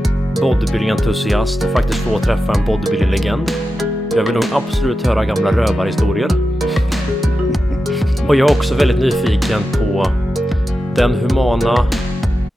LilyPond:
<<
  \new Staff \with { instrumentName = "Marimba" } { \time 4/4 \key fis \mixolydian \tempo 4 = 96 r8 ais'16 r8. gis'16 r16 fis'16 r16 ais'16 r4 r16 | r8 ais'16 r8. b'16 r16 gis'16 r16 ais'16 r8. gis'16 r16 | r8 ais'16 r8. gis'16 r16 fis'16 r16 ais'16 r8 gis'16 r16 fis'16 | r8 gis'16 r8. ais'16 r16 fis'16 r16 ais'16 r8. gis'16 r16 |
r8 ais'16 r8. gis'16 r16 fis'16 r16 ais'16 r4 r16 | }
  \new Staff \with { instrumentName = "Nylon-string guitar" } { \time 4/4 \key fis \mixolydian <fis, fis ais cis'>8 fis8 <fis ais cis'>4. <fis ais cis'>8 fis4 | e8 gis8 <gis b e'>8 b4 <gis b e'>8 gis4 | r8 fis8 <fis b dis'>8 b4 <fis b dis'>8 fis4 | fis,8 fis8 <fis ais cis'>8 ais4 <fis ais cis'>8 fis4 |
fis,8 fis8 <fis ais cis'>8 ais4 <fis ais cis'>8 fis4 | }
  \new Staff \with { instrumentName = "Marimba" } { \time 4/4 \key fis \mixolydian <cis fis ais fis'>16 r8 <cis fis ais fis'>8. <cis fis ais fis'>8 r8 <cis fis ais fis'>16 r8. <cis fis ais fis'>16 r16 | <e gis b gis'>8. <e gis b gis'>8. <e gis b gis'>8 <e gis b gis'>8. <e gis b gis'>8. <e gis b gis'>8 | <dis fis b fis'>16 r8 <dis fis b fis'>8. <dis fis b fis'>8 r8 <dis fis b fis'>16 r8. <dis fis b fis'>16 r16 | <cis fis ais fis'>8. <cis fis ais fis'>8. <cis fis ais fis'>8 <cis fis ais fis'>8. <cis fis ais fis'>8. <cis fis ais fis'>8 |
<cis fis ais fis'>16 r8 <cis fis ais fis'>8. <cis fis ais fis'>8 r8 <cis fis ais fis'>16 r8. <cis fis ais fis'>16 r16 | }
  \new Staff \with { instrumentName = "808-style bass" } { \clef bass \time 4/4 \key fis \mixolydian fis,,8 r16 gis,,8 r16 fis,,16 r16 fis,,8. e,,8. fis,,8 | e,,8 r16 b,,8. gis,,4.~ gis,,16 r16 e,,16 r16 | b,,8 r16 cis,8 r16 b,,16 r16 b,,8. ais,,8. b,,8 | fis,,8 r16 cis,8. ais,,4.~ ais,,16 r16 gis,,16 r16 |
fis,,8 r16 gis,,8 r16 fis,,16 r16 fis,,8. e,,8. fis,,8 | }
  \new DrumStaff \with { instrumentName = "Drums" } \drummode { \time 4/4 hh8 hh8 hh8 hh8 hh8 hh16 ss16 <hh sn>8 hh8 | hh8 hh8 hh8 <hh sn>8 hh8 hh16 ss16 <hh sn>8 hh8 | hh8 hh8 hh8 hh8 hh8 hh16 ss16 <hh sn>8 hh8 | <hh bd>8 hh16 bd16 hh8 <hh sn>8 <hh bd>8 hh16 <bd ss>16 <hh sn>8 hh8 |
<hh bd>8 hh16 bd16 hh8 hh8 <hh bd>8 hh16 <bd ss>16 <hh sn>8 <hh bd>8 | }
>>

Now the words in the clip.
bodybuilding-entusiast faktiskt få träffa en bodybuilding-legend. Jag vill nog absolut höra gamla rövarhistorier. Och jag är också väldigt nyfiken på den humana